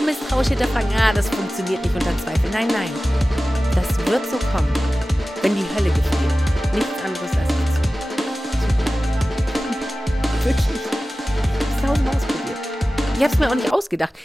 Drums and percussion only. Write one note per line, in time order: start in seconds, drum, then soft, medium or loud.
0.04 cross-stick soft
0.12 closed hi-hat medium
0.12 ride medium
0.21 snare soft
0.21 closed hi-hat soft
0.29 closed hi-hat loud
0.29 ride medium
0.38 snare soft
0.46 kick loud
0.46 closed hi-hat medium
0.46 ride medium
0.56 snare soft
0.64 snare loud
0.64 closed hi-hat loud
0.64 ride medium
0.73 ride soft
0.81 cross-stick soft
0.81 closed hi-hat medium
0.81 ride medium
0.90 closed hi-hat soft
0.98 kick loud
0.98 closed hi-hat medium
0.98 ride medium
1.07 snare medium
1.15 kick loud
1.15 closed hi-hat medium
1.15 ride medium
1.24 snare soft
1.24 closed hi-hat soft
1.32 snare loud
1.32 closed hi-hat medium
1.32 ride medium
1.42 cross-stick soft
1.42 ride soft
1.49 closed hi-hat medium
1.49 ride medium
1.59 closed hi-hat soft
1.66 closed hi-hat loud
1.66 ride medium
1.76 ride soft
1.83 kick medium
1.83 closed hi-hat medium
1.83 ride medium
2.00 snare loud
2.00 closed hi-hat loud
2.00 ride medium
2.10 cross-stick medium
2.10 snare soft
2.18 closed hi-hat medium
2.18 ride medium
2.27 cross-stick soft
2.27 closed hi-hat soft
2.35 kick loud
2.35 closed hi-hat medium
2.35 ride medium
2.44 snare soft
2.52 closed hi-hat medium
2.52 ride medium
2.61 snare soft
2.61 closed hi-hat soft
2.69 snare loud
2.69 closed hi-hat medium
2.69 open hi-hat medium
2.79 cross-stick soft
2.86 closed hi-hat medium
2.86 ride medium
2.96 snare soft
2.96 closed hi-hat soft
3.03 closed hi-hat medium
3.03 ride medium
3.13 snare soft
3.21 kick loud
3.21 closed hi-hat medium
3.21 ride medium
3.30 snare soft
3.38 snare loud
3.38 closed hi-hat medium
3.38 ride medium
3.48 ride soft
3.55 cross-stick soft
3.55 closed hi-hat medium
3.55 ride medium
3.64 closed hi-hat soft
3.72 kick loud
3.72 closed hi-hat medium
3.72 ride medium
3.82 snare medium
3.89 kick loud
3.89 closed hi-hat medium
3.89 ride medium
3.98 snare medium
3.98 closed hi-hat soft
4.07 snare loud
4.07 closed hi-hat medium
4.07 ride medium
4.16 cross-stick soft
4.16 ride soft
4.24 closed hi-hat medium
4.24 ride medium
4.33 snare soft
4.33 closed hi-hat soft
4.41 closed hi-hat medium
4.41 ride medium
4.50 ride soft
4.58 kick medium
4.58 closed hi-hat medium
4.58 ride medium
4.75 snare loud
4.75 closed hi-hat medium
4.75 ride medium
4.84 cross-stick medium
4.92 closed hi-hat medium
4.92 ride medium
5.02 cross-stick soft
5.02 closed hi-hat soft
5.09 kick loud
5.09 closed hi-hat medium
5.09 ride medium
5.19 snare soft
5.27 closed hi-hat medium
5.27 ride medium
5.36 snare soft
5.36 closed hi-hat soft
5.43 snare loud
5.43 closed hi-hat medium
5.43 open hi-hat medium
5.53 cross-stick soft
5.61 closed hi-hat medium
5.61 ride medium
5.70 snare soft
5.70 closed hi-hat soft
5.78 closed hi-hat medium
5.78 ride medium
5.87 snare soft
5.95 kick loud
5.95 closed hi-hat medium
5.95 ride medium
6.05 snare medium
6.12 snare loud
6.12 closed hi-hat medium
6.12 ride medium
6.22 ride soft
6.30 cross-stick soft
6.30 closed hi-hat medium
6.30 ride medium
6.39 closed hi-hat soft
6.47 kick loud
6.47 closed hi-hat medium
6.47 ride medium
6.55 snare medium
6.63 kick loud
6.63 closed hi-hat medium
6.63 ride medium
6.73 snare medium
6.73 closed hi-hat soft
6.81 snare loud
6.81 closed hi-hat medium
6.81 ride medium
6.90 cross-stick soft
6.90 ride soft
6.98 closed hi-hat medium
6.98 ride medium
7.07 closed hi-hat soft
7.15 closed hi-hat loud
7.15 ride medium
7.24 ride soft
7.32 kick medium
7.32 closed hi-hat medium
7.32 ride medium
7.49 snare loud
7.49 closed hi-hat loud
7.49 ride medium
7.59 cross-stick soft
7.59 snare soft
7.66 closed hi-hat medium
7.66 ride medium
7.76 cross-stick soft
7.76 closed hi-hat soft
7.83 kick loud
7.83 closed hi-hat loud
7.83 ride medium
7.93 snare soft
8.01 closed hi-hat medium
8.01 ride medium
8.10 snare soft
8.10 closed hi-hat soft
8.18 snare loud
8.18 closed hi-hat medium
8.18 open hi-hat medium
8.27 cross-stick soft
8.35 closed hi-hat medium
8.35 ride medium
8.45 snare soft
8.45 closed hi-hat soft
8.52 closed hi-hat loud
8.52 ride medium
8.61 snare soft
8.70 kick loud
8.70 closed hi-hat medium
8.70 ride medium
8.78 snare soft
8.86 snare loud
8.86 closed hi-hat loud
8.86 ride medium
8.95 ride soft
9.03 cross-stick soft
9.03 closed hi-hat medium
9.03 ride medium
9.13 closed hi-hat soft
9.21 kick loud
9.21 closed hi-hat loud
9.21 ride medium
9.30 snare medium
9.38 kick loud
9.38 closed hi-hat medium
9.38 ride medium
9.47 snare medium
9.47 closed hi-hat soft
9.55 snare loud
9.55 closed hi-hat medium
9.55 ride loud
9.64 cross-stick soft
9.64 ride soft
9.72 closed hi-hat medium
9.72 ride medium
9.81 snare soft
9.81 closed hi-hat soft
9.89 closed hi-hat loud
9.89 ride medium
10.07 kick medium
10.07 closed hi-hat medium
10.07 ride medium
10.24 snare loud
10.24 closed hi-hat loud
10.24 open hi-hat medium
10.33 cross-stick medium
10.33 snare loud
10.33 open hi-hat medium
10.41 closed hi-hat medium
10.41 ride medium
10.50 closed hi-hat soft
10.57 kick loud
10.57 closed hi-hat medium
10.57 ride medium
10.57 crash medium
10.68 snare soft
10.75 closed hi-hat medium
10.75 ride medium
10.85 snare medium
10.85 closed hi-hat soft
10.92 snare loud
10.92 closed hi-hat medium
10.92 open hi-hat medium
11.02 cross-stick soft
11.10 closed hi-hat medium
11.10 ride medium
11.19 snare soft
11.19 closed hi-hat soft
11.27 closed hi-hat loud
11.27 ride medium
11.36 snare soft
11.44 kick loud
11.44 closed hi-hat medium
11.44 ride medium
11.53 snare soft
11.60 snare loud
11.60 closed hi-hat loud
11.60 ride medium
11.71 ride soft
11.78 cross-stick soft
11.78 closed hi-hat medium
11.78 ride medium
11.87 closed hi-hat soft
11.95 kick loud
11.95 closed hi-hat medium
11.95 ride medium
12.05 snare medium
12.12 kick loud
12.12 closed hi-hat medium
12.12 ride medium
12.22 snare medium
12.22 closed hi-hat soft
12.29 snare loud
12.29 closed hi-hat medium
12.29 ride medium
12.39 cross-stick soft
12.39 ride soft
12.47 closed hi-hat medium
12.47 ride medium
12.56 closed hi-hat soft
12.63 closed hi-hat loud
12.63 ride medium
12.73 ride soft
12.81 kick medium
12.81 closed hi-hat medium
12.81 ride medium
12.98 snare loud
12.98 closed hi-hat loud
12.98 ride medium
13.07 cross-stick medium
13.07 snare soft
13.15 closed hi-hat medium
13.15 ride medium
13.24 cross-stick soft
13.24 closed hi-hat soft
13.32 kick loud
13.32 closed hi-hat medium
13.32 ride medium
13.41 snare soft
13.50 closed hi-hat medium
13.50 ride medium
13.59 snare soft
13.59 closed hi-hat soft
13.66 snare loud
13.66 closed hi-hat medium
13.66 open hi-hat medium